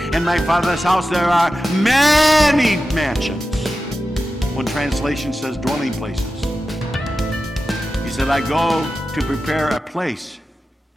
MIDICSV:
0, 0, Header, 1, 6, 480
1, 0, Start_track
1, 0, Tempo, 504202
1, 1084, Time_signature, 4, 2, 24, 8
1, 9299, End_track
2, 0, Start_track
2, 0, Title_t, "Lead electric guitar"
2, 0, Program_c, 0, 29
2, 0, Note_on_c, 0, 69, 95
2, 100, Note_off_c, 0, 69, 0
2, 121, Note_on_c, 0, 71, 103
2, 234, Note_off_c, 0, 71, 0
2, 238, Note_on_c, 0, 72, 107
2, 592, Note_off_c, 0, 72, 0
2, 596, Note_on_c, 0, 69, 102
2, 723, Note_on_c, 0, 65, 84
2, 724, Note_off_c, 0, 69, 0
2, 844, Note_off_c, 0, 65, 0
2, 844, Note_on_c, 0, 64, 77
2, 1324, Note_off_c, 0, 64, 0
2, 6620, Note_on_c, 0, 76, 105
2, 6967, Note_off_c, 0, 76, 0
2, 6971, Note_on_c, 0, 74, 98
2, 7328, Note_on_c, 0, 72, 89
2, 7338, Note_off_c, 0, 74, 0
2, 7443, Note_off_c, 0, 72, 0
2, 7443, Note_on_c, 0, 71, 92
2, 7807, Note_off_c, 0, 71, 0
2, 7811, Note_on_c, 0, 72, 89
2, 7920, Note_off_c, 0, 72, 0
2, 7933, Note_on_c, 0, 69, 90
2, 8287, Note_off_c, 0, 69, 0
2, 8298, Note_on_c, 0, 69, 89
2, 8416, Note_off_c, 0, 69, 0
2, 8416, Note_on_c, 0, 71, 89
2, 8769, Note_off_c, 0, 71, 0
2, 8773, Note_on_c, 0, 69, 87
2, 9005, Note_off_c, 0, 69, 0
2, 9016, Note_on_c, 0, 69, 84
2, 9299, Note_off_c, 0, 69, 0
2, 9299, End_track
3, 0, Start_track
3, 0, Title_t, "FM electric piano"
3, 0, Program_c, 1, 5
3, 0, Control_c, 1, 64, 127
3, 0, Note_on_c, 1, 43, 64
3, 0, Note_on_c, 1, 57, 76
3, 0, Note_on_c, 1, 62, 71
3, 0, Note_on_c, 1, 67, 69
3, 0, Note_on_c, 1, 71, 80
3, 359, Note_off_c, 1, 57, 0
3, 359, Note_on_c, 1, 57, 72
3, 364, Note_off_c, 1, 62, 0
3, 364, Note_on_c, 1, 62, 66
3, 367, Note_off_c, 1, 67, 0
3, 367, Note_on_c, 1, 67, 66
3, 373, Note_off_c, 1, 71, 0
3, 373, Note_on_c, 1, 71, 74
3, 846, Note_off_c, 1, 57, 0
3, 848, Note_off_c, 1, 62, 0
3, 850, Note_off_c, 1, 67, 0
3, 853, Note_off_c, 1, 71, 0
3, 1078, Note_on_c, 1, 55, 80
3, 1081, Note_on_c, 1, 62, 69
3, 1082, Note_on_c, 1, 48, 69
3, 1086, Note_on_c, 1, 64, 74
3, 1090, Note_on_c, 1, 72, 79
3, 1097, Control_c, 1, 64, 0
3, 1103, Note_off_c, 1, 43, 0
3, 1257, Control_c, 1, 64, 127
3, 1727, Note_off_c, 1, 55, 0
3, 1728, Note_off_c, 1, 62, 0
3, 1731, Note_off_c, 1, 64, 0
3, 1733, Note_off_c, 1, 72, 0
3, 1765, Note_off_c, 1, 48, 0
3, 2279, Note_on_c, 1, 55, 85
3, 2283, Note_on_c, 1, 62, 77
3, 2287, Note_on_c, 1, 64, 77
3, 2291, Note_on_c, 1, 72, 93
3, 2766, Note_off_c, 1, 55, 0
3, 2768, Note_off_c, 1, 62, 0
3, 2770, Note_off_c, 1, 64, 0
3, 2772, Note_off_c, 1, 72, 0
3, 3001, Note_on_c, 1, 57, 96
3, 3005, Note_on_c, 1, 62, 82
3, 3006, Note_on_c, 1, 47, 82
3, 3006, Note_on_c, 1, 67, 85
3, 3011, Note_on_c, 1, 71, 104
3, 3017, Control_c, 1, 64, 0
3, 3157, Control_c, 1, 64, 127
3, 3648, Note_off_c, 1, 57, 0
3, 3650, Note_off_c, 1, 62, 0
3, 3651, Note_off_c, 1, 67, 0
3, 3653, Note_off_c, 1, 71, 0
3, 3687, Note_off_c, 1, 47, 0
3, 4209, Note_on_c, 1, 83, 66
3, 4213, Note_on_c, 1, 77, 53
3, 4435, Note_off_c, 1, 83, 0
3, 4437, Note_off_c, 1, 77, 0
3, 4450, Note_on_c, 1, 79, 67
3, 4454, Note_on_c, 1, 74, 57
3, 4681, Note_on_c, 1, 57, 94
3, 4687, Note_on_c, 1, 45, 77
3, 4688, Note_on_c, 1, 60, 85
3, 4688, Note_on_c, 1, 64, 89
3, 4694, Note_on_c, 1, 72, 100
3, 4697, Control_c, 1, 64, 0
3, 4842, Control_c, 1, 64, 127
3, 4903, Note_off_c, 1, 79, 0
3, 4905, Note_off_c, 1, 74, 0
3, 5368, Note_off_c, 1, 45, 0
3, 5451, Note_off_c, 1, 57, 0
3, 5454, Note_off_c, 1, 60, 0
3, 5454, Note_off_c, 1, 64, 0
3, 5457, Note_off_c, 1, 72, 0
3, 6116, Note_on_c, 1, 57, 82
3, 6121, Note_on_c, 1, 60, 72
3, 6126, Note_on_c, 1, 64, 74
3, 6127, Note_on_c, 1, 71, 97
3, 6604, Note_off_c, 1, 57, 0
3, 6607, Note_off_c, 1, 60, 0
3, 6609, Note_off_c, 1, 64, 0
3, 6610, Note_off_c, 1, 71, 0
3, 6838, Note_on_c, 1, 57, 70
3, 6841, Note_on_c, 1, 60, 64
3, 6842, Note_on_c, 1, 45, 62
3, 6846, Note_on_c, 1, 64, 66
3, 6850, Note_on_c, 1, 72, 75
3, 6859, Control_c, 1, 64, 0
3, 7011, Control_c, 1, 64, 127
3, 7326, Note_off_c, 1, 57, 0
3, 7327, Note_off_c, 1, 60, 0
3, 7329, Note_off_c, 1, 64, 0
3, 7332, Note_off_c, 1, 72, 0
3, 7525, Note_off_c, 1, 45, 0
3, 7558, Note_on_c, 1, 57, 69
3, 7561, Note_on_c, 1, 60, 61
3, 7565, Note_on_c, 1, 64, 62
3, 7568, Note_on_c, 1, 72, 76
3, 7965, Note_off_c, 1, 57, 0
3, 7966, Note_off_c, 1, 60, 0
3, 7968, Note_off_c, 1, 64, 0
3, 7970, Note_off_c, 1, 72, 0
3, 8157, Note_on_c, 1, 57, 68
3, 8159, Note_on_c, 1, 60, 62
3, 8164, Note_on_c, 1, 64, 64
3, 8166, Note_on_c, 1, 72, 77
3, 8564, Note_off_c, 1, 57, 0
3, 8565, Note_off_c, 1, 60, 0
3, 8568, Note_off_c, 1, 64, 0
3, 8569, Note_off_c, 1, 72, 0
3, 8753, Note_on_c, 1, 57, 75
3, 8757, Note_on_c, 1, 60, 66
3, 8759, Note_on_c, 1, 45, 65
3, 8761, Note_on_c, 1, 64, 67
3, 8764, Note_on_c, 1, 67, 82
3, 9243, Note_off_c, 1, 57, 0
3, 9245, Note_off_c, 1, 60, 0
3, 9247, Note_off_c, 1, 64, 0
3, 9248, Note_off_c, 1, 67, 0
3, 9299, Note_off_c, 1, 45, 0
3, 9299, End_track
4, 0, Start_track
4, 0, Title_t, "String machine"
4, 0, Program_c, 2, 50
4, 0, Note_on_c, 2, 47, 81
4, 0, Note_on_c, 2, 57, 75
4, 0, Note_on_c, 2, 67, 90
4, 1064, Note_off_c, 2, 67, 0
4, 1065, Note_off_c, 2, 47, 0
4, 1065, Note_off_c, 2, 57, 0
4, 1082, Note_on_c, 2, 64, 90
4, 1084, Note_on_c, 2, 60, 77
4, 1085, Note_on_c, 2, 50, 85
4, 2984, Note_off_c, 2, 64, 0
4, 2985, Note_off_c, 2, 60, 0
4, 2986, Note_off_c, 2, 50, 0
4, 3001, Note_on_c, 2, 47, 85
4, 3001, Note_on_c, 2, 67, 88
4, 3004, Note_on_c, 2, 57, 73
4, 4666, Note_off_c, 2, 47, 0
4, 4666, Note_off_c, 2, 67, 0
4, 4667, Note_off_c, 2, 57, 0
4, 4685, Note_on_c, 2, 57, 77
4, 4687, Note_on_c, 2, 48, 77
4, 4688, Note_on_c, 2, 64, 91
4, 6823, Note_off_c, 2, 57, 0
4, 6824, Note_off_c, 2, 48, 0
4, 6824, Note_off_c, 2, 64, 0
4, 6845, Note_on_c, 2, 48, 81
4, 6848, Note_on_c, 2, 64, 84
4, 6849, Note_on_c, 2, 57, 70
4, 8747, Note_off_c, 2, 64, 0
4, 8757, Note_on_c, 2, 62, 83
4, 9299, Note_off_c, 2, 48, 0
4, 9299, Note_off_c, 2, 57, 0
4, 9299, Note_off_c, 2, 62, 0
4, 9299, End_track
5, 0, Start_track
5, 0, Title_t, "Fretless electric bass"
5, 0, Program_c, 3, 35
5, 0, Note_on_c, 3, 31, 103
5, 142, Note_off_c, 3, 31, 0
5, 366, Note_on_c, 3, 31, 97
5, 538, Note_off_c, 3, 31, 0
5, 607, Note_on_c, 3, 29, 94
5, 779, Note_off_c, 3, 29, 0
5, 847, Note_on_c, 3, 35, 87
5, 1019, Note_off_c, 3, 35, 0
5, 1086, Note_on_c, 3, 36, 106
5, 1258, Note_off_c, 3, 36, 0
5, 1445, Note_on_c, 3, 36, 104
5, 1618, Note_off_c, 3, 36, 0
5, 1806, Note_on_c, 3, 36, 93
5, 2065, Note_off_c, 3, 36, 0
5, 2286, Note_on_c, 3, 36, 101
5, 2459, Note_off_c, 3, 36, 0
5, 2523, Note_on_c, 3, 35, 99
5, 2696, Note_off_c, 3, 35, 0
5, 2765, Note_on_c, 3, 33, 95
5, 2937, Note_off_c, 3, 33, 0
5, 3004, Note_on_c, 3, 35, 108
5, 3177, Note_off_c, 3, 35, 0
5, 3362, Note_on_c, 3, 35, 93
5, 3536, Note_off_c, 3, 35, 0
5, 3723, Note_on_c, 3, 35, 109
5, 3983, Note_off_c, 3, 35, 0
5, 4206, Note_on_c, 3, 35, 107
5, 4378, Note_off_c, 3, 35, 0
5, 4444, Note_on_c, 3, 33, 84
5, 4617, Note_off_c, 3, 33, 0
5, 4683, Note_on_c, 3, 33, 98
5, 5029, Note_off_c, 3, 33, 0
5, 5281, Note_on_c, 3, 33, 95
5, 5455, Note_off_c, 3, 33, 0
5, 5641, Note_on_c, 3, 33, 95
5, 5902, Note_off_c, 3, 33, 0
5, 6124, Note_on_c, 3, 33, 100
5, 6297, Note_off_c, 3, 33, 0
5, 6358, Note_on_c, 3, 33, 82
5, 6533, Note_off_c, 3, 33, 0
5, 6602, Note_on_c, 3, 31, 90
5, 6776, Note_off_c, 3, 31, 0
5, 6842, Note_on_c, 3, 33, 101
5, 7016, Note_off_c, 3, 33, 0
5, 7082, Note_on_c, 3, 33, 81
5, 7256, Note_off_c, 3, 33, 0
5, 7319, Note_on_c, 3, 33, 98
5, 7494, Note_off_c, 3, 33, 0
5, 7563, Note_on_c, 3, 33, 100
5, 7736, Note_off_c, 3, 33, 0
5, 7803, Note_on_c, 3, 33, 109
5, 7976, Note_off_c, 3, 33, 0
5, 8041, Note_on_c, 3, 33, 94
5, 8215, Note_off_c, 3, 33, 0
5, 8278, Note_on_c, 3, 36, 82
5, 8453, Note_off_c, 3, 36, 0
5, 8521, Note_on_c, 3, 31, 86
5, 8695, Note_off_c, 3, 31, 0
5, 8762, Note_on_c, 3, 33, 100
5, 8936, Note_off_c, 3, 33, 0
5, 9002, Note_on_c, 3, 33, 89
5, 9176, Note_off_c, 3, 33, 0
5, 9242, Note_on_c, 3, 33, 93
5, 9299, Note_off_c, 3, 33, 0
5, 9299, End_track
6, 0, Start_track
6, 0, Title_t, "Drums"
6, 121, Note_on_c, 9, 42, 74
6, 123, Note_on_c, 9, 36, 88
6, 216, Note_off_c, 9, 42, 0
6, 219, Note_off_c, 9, 36, 0
6, 365, Note_on_c, 9, 36, 99
6, 365, Note_on_c, 9, 42, 75
6, 460, Note_off_c, 9, 36, 0
6, 460, Note_off_c, 9, 42, 0
6, 604, Note_on_c, 9, 38, 117
6, 605, Note_on_c, 9, 54, 63
6, 606, Note_on_c, 9, 42, 89
6, 699, Note_off_c, 9, 38, 0
6, 701, Note_off_c, 9, 42, 0
6, 701, Note_off_c, 9, 54, 0
6, 846, Note_on_c, 9, 42, 77
6, 941, Note_off_c, 9, 42, 0
6, 1088, Note_on_c, 9, 42, 84
6, 1183, Note_off_c, 9, 42, 0
6, 1327, Note_on_c, 9, 42, 83
6, 1422, Note_off_c, 9, 42, 0
6, 1566, Note_on_c, 9, 38, 109
6, 1566, Note_on_c, 9, 42, 79
6, 1569, Note_on_c, 9, 54, 59
6, 1661, Note_off_c, 9, 42, 0
6, 1662, Note_off_c, 9, 38, 0
6, 1664, Note_off_c, 9, 54, 0
6, 1810, Note_on_c, 9, 42, 81
6, 1905, Note_off_c, 9, 42, 0
6, 2047, Note_on_c, 9, 36, 95
6, 2047, Note_on_c, 9, 42, 75
6, 2142, Note_off_c, 9, 36, 0
6, 2142, Note_off_c, 9, 42, 0
6, 2286, Note_on_c, 9, 42, 76
6, 2287, Note_on_c, 9, 36, 100
6, 2381, Note_off_c, 9, 42, 0
6, 2382, Note_off_c, 9, 36, 0
6, 2522, Note_on_c, 9, 38, 118
6, 2524, Note_on_c, 9, 42, 91
6, 2524, Note_on_c, 9, 54, 64
6, 2617, Note_off_c, 9, 38, 0
6, 2619, Note_off_c, 9, 54, 0
6, 2620, Note_off_c, 9, 42, 0
6, 2765, Note_on_c, 9, 36, 85
6, 2766, Note_on_c, 9, 42, 78
6, 2860, Note_off_c, 9, 36, 0
6, 2862, Note_off_c, 9, 42, 0
6, 3003, Note_on_c, 9, 42, 77
6, 3004, Note_on_c, 9, 36, 111
6, 3099, Note_off_c, 9, 42, 0
6, 3100, Note_off_c, 9, 36, 0
6, 3242, Note_on_c, 9, 42, 84
6, 3337, Note_off_c, 9, 42, 0
6, 3363, Note_on_c, 9, 36, 96
6, 3458, Note_off_c, 9, 36, 0
6, 3480, Note_on_c, 9, 42, 89
6, 3481, Note_on_c, 9, 38, 112
6, 3484, Note_on_c, 9, 54, 60
6, 3576, Note_off_c, 9, 38, 0
6, 3576, Note_off_c, 9, 42, 0
6, 3579, Note_off_c, 9, 54, 0
6, 3728, Note_on_c, 9, 42, 78
6, 3823, Note_off_c, 9, 42, 0
6, 3964, Note_on_c, 9, 42, 79
6, 3965, Note_on_c, 9, 36, 93
6, 4059, Note_off_c, 9, 42, 0
6, 4060, Note_off_c, 9, 36, 0
6, 4206, Note_on_c, 9, 36, 95
6, 4207, Note_on_c, 9, 42, 75
6, 4302, Note_off_c, 9, 36, 0
6, 4303, Note_off_c, 9, 42, 0
6, 4444, Note_on_c, 9, 38, 111
6, 4446, Note_on_c, 9, 42, 90
6, 4446, Note_on_c, 9, 54, 67
6, 4539, Note_off_c, 9, 38, 0
6, 4541, Note_off_c, 9, 42, 0
6, 4541, Note_off_c, 9, 54, 0
6, 4684, Note_on_c, 9, 36, 99
6, 4684, Note_on_c, 9, 42, 71
6, 4779, Note_off_c, 9, 36, 0
6, 4780, Note_off_c, 9, 42, 0
6, 4925, Note_on_c, 9, 42, 82
6, 5020, Note_off_c, 9, 42, 0
6, 5162, Note_on_c, 9, 42, 84
6, 5258, Note_off_c, 9, 42, 0
6, 5399, Note_on_c, 9, 42, 87
6, 5400, Note_on_c, 9, 38, 107
6, 5403, Note_on_c, 9, 54, 61
6, 5494, Note_off_c, 9, 42, 0
6, 5495, Note_off_c, 9, 38, 0
6, 5498, Note_off_c, 9, 54, 0
6, 5644, Note_on_c, 9, 42, 76
6, 5739, Note_off_c, 9, 42, 0
6, 5881, Note_on_c, 9, 42, 77
6, 5883, Note_on_c, 9, 36, 91
6, 5976, Note_off_c, 9, 42, 0
6, 5979, Note_off_c, 9, 36, 0
6, 6123, Note_on_c, 9, 42, 74
6, 6124, Note_on_c, 9, 36, 97
6, 6218, Note_off_c, 9, 42, 0
6, 6220, Note_off_c, 9, 36, 0
6, 6363, Note_on_c, 9, 38, 57
6, 6458, Note_off_c, 9, 38, 0
6, 6486, Note_on_c, 9, 48, 69
6, 6581, Note_off_c, 9, 48, 0
6, 6605, Note_on_c, 9, 45, 91
6, 6701, Note_off_c, 9, 45, 0
6, 6725, Note_on_c, 9, 43, 88
6, 6821, Note_off_c, 9, 43, 0
6, 6843, Note_on_c, 9, 36, 109
6, 6845, Note_on_c, 9, 42, 77
6, 6938, Note_off_c, 9, 36, 0
6, 6940, Note_off_c, 9, 42, 0
6, 6967, Note_on_c, 9, 42, 42
6, 7062, Note_off_c, 9, 42, 0
6, 7083, Note_on_c, 9, 42, 76
6, 7179, Note_off_c, 9, 42, 0
6, 7201, Note_on_c, 9, 36, 93
6, 7204, Note_on_c, 9, 42, 52
6, 7296, Note_off_c, 9, 36, 0
6, 7299, Note_off_c, 9, 42, 0
6, 7321, Note_on_c, 9, 38, 104
6, 7416, Note_off_c, 9, 38, 0
6, 7445, Note_on_c, 9, 42, 55
6, 7540, Note_off_c, 9, 42, 0
6, 7563, Note_on_c, 9, 36, 85
6, 7566, Note_on_c, 9, 42, 73
6, 7658, Note_off_c, 9, 36, 0
6, 7661, Note_off_c, 9, 42, 0
6, 7685, Note_on_c, 9, 42, 50
6, 7780, Note_off_c, 9, 42, 0
6, 7804, Note_on_c, 9, 36, 85
6, 7808, Note_on_c, 9, 42, 72
6, 7900, Note_off_c, 9, 36, 0
6, 7903, Note_off_c, 9, 42, 0
6, 7929, Note_on_c, 9, 42, 52
6, 8024, Note_off_c, 9, 42, 0
6, 8048, Note_on_c, 9, 42, 73
6, 8143, Note_off_c, 9, 42, 0
6, 8168, Note_on_c, 9, 42, 43
6, 8263, Note_off_c, 9, 42, 0
6, 8285, Note_on_c, 9, 38, 104
6, 8380, Note_off_c, 9, 38, 0
6, 8406, Note_on_c, 9, 42, 60
6, 8501, Note_off_c, 9, 42, 0
6, 8524, Note_on_c, 9, 42, 71
6, 8620, Note_off_c, 9, 42, 0
6, 8648, Note_on_c, 9, 42, 52
6, 8743, Note_off_c, 9, 42, 0
6, 8764, Note_on_c, 9, 36, 110
6, 8766, Note_on_c, 9, 42, 72
6, 8859, Note_off_c, 9, 36, 0
6, 8862, Note_off_c, 9, 42, 0
6, 8889, Note_on_c, 9, 42, 42
6, 8984, Note_off_c, 9, 42, 0
6, 9005, Note_on_c, 9, 42, 80
6, 9101, Note_off_c, 9, 42, 0
6, 9127, Note_on_c, 9, 42, 55
6, 9222, Note_off_c, 9, 42, 0
6, 9246, Note_on_c, 9, 38, 108
6, 9299, Note_off_c, 9, 38, 0
6, 9299, End_track
0, 0, End_of_file